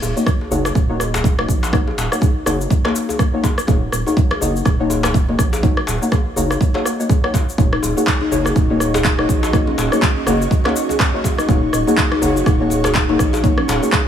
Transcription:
0.02 D#1, djembe tone, shaker
0.16 A#3 D#4 F#4 C#5, shaker
0.26 kick, cross-stick, shaker
0.41 djembe tone
0.51 F#1 A#3 D#4 F#4 C#5, djembe bass, shaker
0.65 cross-stick, djembe tone, shaker
0.75 D#1, kick, shaker
0.89 A#3 D#4 F#4 C#5
1.00 cross-stick, djembe tone, shaker
1.14 djembe slap, djembe bass, shaker
1.24 kick, djembe tone, shaker
1.38 A#3 D#4 F#4 C#5, cross-stick
1.48 A#1, kick, shaker
1.63 djembe slap, djembe tone, shaker
1.73 A#3 D#4 F#4 C#5, kick, cross-stick, shaker
1.87 djembe tone
1.97 D#1, djembe slap, shaker
2.11 A#3 D#4 F#4 C#5, cross-stick, shaker
2.21 kick, djembe tone, shaker
2.46 F#1 A#3 D#4 F#4 C#5, cross-stick, djembe tone, djembe bass, shaker
2.61 shaker
2.70 kick, shaker
2.84 A#3 D#4 F#4 C#5, cross-stick, djembe slap, djembe tone
2.96 shaker
3.09 djembe tone, shaker
3.19 kick, cross-stick, shaker
3.33 A#3 D#4 F#4 C#5
3.44 kick, djembe slap, djembe tone, shaker
3.58 cross-stick, shaker
3.67 D#1 A#3 D#4 F#4 C#5, kick, djembe tone, shaker
3.92 D#1, cross-stick, shaker
4.06 A#3 D#4 F#4 C#5, djembe tone, shaker
4.17 kick, shaker
4.31 cross-stick, djembe tone
4.41 F#1 A#3 D#4 F#4 C#5, djembe bass, shaker
4.56 shaker
4.65 D#1, kick, cross-stick, djembe tone, shaker
4.80 A#3 D#4 F#4 C#5
4.90 djembe tone, shaker
5.03 cross-stick, djembe slap, djembe bass, shaker
5.14 kick, shaker
5.29 A#3 D#4 F#4 C#5, djembe tone
5.39 A#1, kick, cross-stick, shaker
5.53 djembe slap, djembe tone, shaker
5.63 A#3 D#4 F#4 C#5, kick, shaker
5.77 cross-stick
5.87 D#1, djembe slap, djembe tone, shaker
6.02 A#3 D#4 F#4 C#5, shaker
6.12 kick, cross-stick, djembe tone, shaker
6.36 F#1 A#3 D#4 F#4 C#5, djembe bass, shaker
6.50 cross-stick, djembe tone, shaker
6.61 kick, shaker
6.74 A#3 D#4 F#4 C#5, djembe slap, djembe tone
6.85 A#3 D#4 F#4 C#5, cross-stick, shaker
6.99 A#3 D#4 F#4 C#5, shaker
7.09 kick, djembe tone, shaker
7.24 A#3 D#4 F#4 C#5, cross-stick
7.34 kick, djembe slap, djembe tone, shaker
7.49 shaker
7.58 D#1 A#3 D#4 F#4 C#5 D#5 C#6, kick, djembe tone, shaker
7.73 D#4, cross-stick
7.82 D#1, djembe tone, shaker
7.97 A#3 D#4 F#4 G#4 C#5, shaker
8.07 kick, cross-stick, clap, shaker
8.21 D#4, djembe tone
8.31 F#1 A#3 D#4 F#4 C#5, djembe bass, shaker
8.45 F#4, cross-stick, djembe tone, shaker
8.56 D#1, kick, shaker
8.70 A#3 D#4 F#4 C#5
8.80 cross-stick, djembe tone, shaker
8.94 G#4, djembe slap, djembe bass, shaker
9.04 kick, clap, djembe tone, shaker
9.19 A#3 D#4 F#4 C#5, cross-stick
9.29 A#1, kick, shaker
9.43 F#4, djembe slap, djembe tone, shaker
9.53 A#3 D#4 F#4 C#5, kick, cross-stick, shaker
9.67 C#4, djembe tone
9.78 D#1, djembe slap, shaker
9.92 A#3 D#4 F#4 G#4 C#5, cross-stick, shaker
10.02 kick, clap, djembe tone, shaker
10.16 C#4
10.26 F#1 A#3 D#4 F#4 C#5, cross-stick, djembe tone, djembe bass, shaker
10.41 F#4, shaker
10.51 kick, shaker
10.64 A#3 C#4 D#4 F#4 C#5, cross-stick, djembe slap, djembe tone
10.76 shaker
10.89 G#4, djembe tone, shaker
11.00 kick, cross-stick, clap, shaker
11.14 A#3 D#4 F#4 C#5
11.24 kick, djembe slap, djembe tone, shaker
11.38 D#4, cross-stick, shaker
11.48 D#1 A#3 D#4 F#4 C#5, kick, djembe tone, shaker
11.63 D#4
11.73 D#1, cross-stick, shaker
11.87 A#3 D#4 F#4 G#4 C#5, djembe tone, shaker
11.97 kick, clap, shaker
12.12 D#4, cross-stick, djembe tone
12.21 F#1 A#3 D#4 F#4 C#5, djembe bass, shaker
12.36 F#4, shaker
12.46 D#1, kick, cross-stick, djembe tone, shaker
12.60 A#3 D#4 F#4 C#5
12.70 djembe tone, shaker
12.84 G#4, cross-stick, djembe slap, djembe bass, shaker
12.95 kick, clap, shaker
13.09 A#3 D#4 F#4 C#5, djembe tone
13.19 A#1, kick, cross-stick, shaker
13.33 F#4, djembe slap, djembe tone, shaker
13.44 A#3 D#4 F#4 C#5, kick, shaker
13.58 C#4, cross-stick
13.68 D#1, djembe slap, djembe tone, shaker
13.82 A#3 D#4 F#4 G#4 C#5, shaker
13.92 kick, cross-stick, clap, djembe tone, shaker

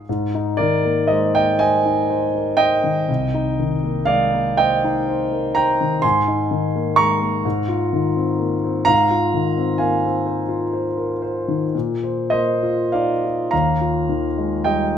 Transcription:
0.09 G#2
0.34 D#4
0.57 D#3 A#4 D5
0.85 A#3
1.07 G#3 C5 D#5
1.35 A#3 D#5 G5
1.59 C5 D#5 G#5
1.85 D#4
2.10 C5
2.35 A#4
2.57 C5 D#5 G5
2.84 D#3
3.08 C2
3.34 D#4
3.59 D#3
3.84 A#3
4.05 G#3 D5 F5
4.33 A#3
4.57 C5 D#5 G5
4.84 D#4
5.08 C5
5.32 A#4
5.55 C5 G5 A#5
5.81 D#3
6.02 G#2 G#5 C6
6.28 D#4
6.51 D#3
6.75 A#3
6.96 G#3 A#5 C#6
7.21 A#3
7.45 G#2
7.68 F4
7.93 D#3
8.16 C4
8.39 A#3
8.64 C4
8.85 G#2 F5 A#5
9.11 F4
9.34 D#3
9.57 C4
9.78 A#3 F5 G#5
10.05 C4
10.26 C5
10.48 F4
10.73 C5
10.97 A#4
11.22 C5
11.48 D#3
11.75 A#2
12.03 C5
12.30 A#3 C5 D#5
12.63 F4
12.92 D#4 D5 F5
13.25 F4
13.51 D#2 F5 A#5
13.81 F4
14.09 D#3
14.38 G#3
14.64 G3 D#5 G5

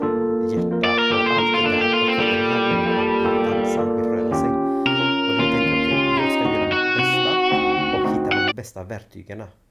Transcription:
0.02 G1 A#3 F4 A4
0.57 F2
0.71 A#3 F4 A#4
0.85 D5
0.99 A#4
1.10 G1 A#3 F4 G4 A4
1.26 C5
1.37 G1 A#4
1.54 F4
1.63 G1 A#3 D4 F4 A4
1.81 G4
1.93 F4
2.08 C4
2.18 G1 G3 A#3 F4 A4
2.71 F2
2.85 A#3 F4 A4
2.98 A5
3.25 G1 A#3 F4 A4 G5
3.51 G1 F5
3.77 G1 A#3 F4 A4 D5
4.05 D5
4.31 D#2 C#4 F4 G4
4.85 C3 A#4
4.99 C#4 F4 A#4
5.38 D#2 C#4 F4 A#4
5.65 D#2
5.91 C#2 C#4 F4 G4
6.19 D#4
6.43 D2 C4 D#4 F#4
6.72 F#4
6.98 C3 F#4
7.13 C4 D#4 F#4
7.50 D2 C4 D#4 F#4
7.79 D2
8.04 D2 C4 D#4 F#4
8.32 F#5
8.49 D5

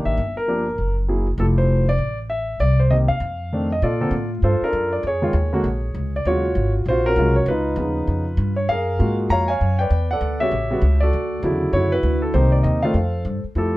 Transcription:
Already playing: D#3 A#3 D4 G4
0.05 A1 E5
0.17 G1
0.37 A#4
0.48 F3 A#3 D4 G4
0.78 F#1
1.08 F#3 A#3 E4 G#4
1.38 F1 F3 A3 E4 G4 A4
1.58 C5
1.89 D5
1.98 A1
2.30 E5
2.60 C2 D5
2.80 C5
2.91 D#3 A#3 C4 G4 D#5
3.08 D#2 F5
3.20 F2
3.53 D#3 A3 C4 D4
3.72 D#5
3.82 A#2 F4 A4 D5
4.01 D3 A#3 C4 A4
4.11 A2
4.42 G2 F4 A4 C5
4.61 D4 F4 A#4, muted upright bass stroke
4.73 F#2
4.93 D5
5.03 F2 C#5
5.07 G#4
5.22 D#3 G#3 B3 F4
5.33 D#2
5.53 D3 G#3 A#3 F#4
5.64 A#1
5.95 C#2
6.16 D5
6.25 D#2 C#3 F#3 G#3 F4 F#4 C#5
6.55 G#1
6.86 A#1 C5
6.90 F4 F#4
7.06 C#4 F#4 A#4
7.16 C2 C#3 F#3 G#3 F4
7.36 C#5
7.46 C#2 D#4 F4 B4
7.76 D#2 C#3 F3 B3 D#4
8.07 F2
8.37 G2
8.56 C#5
8.68 F#2 G#4 A#4 F5
8.99 G#2 G#3 A#3 F4 F#4
9.29 F2 C#5 F5 A#5
9.48 C#5 F5 G#5
9.61 F#2
9.79 B4 D5 G5
9.90 E2
10.11 A4 D5 F#5
10.21 D2
10.40 C#3 G3 B3 F#4 G4 C#5 E5
10.51 A1
10.70 C#3 G3 B3 F#4
10.82 C#2
11.00 F#4 A4 D5
11.13 D2
11.43 E2 C#3 D3 F#3 E4
11.73 F#2 E4 F#4 C#5
11.92 E4 F#4 B4
12.03 D2
12.22 A4
12.34 C2 D#3 A#3 C4 D#4 G4 C5
12.52 D5
12.63 D#2 D#5
12.83 D#3 A3 D4 F4 A4 C5 F5
12.94 F2
13.25 G2
13.44 muted upright bass stroke
13.55 F2 F3 A3 E4 G4 A4

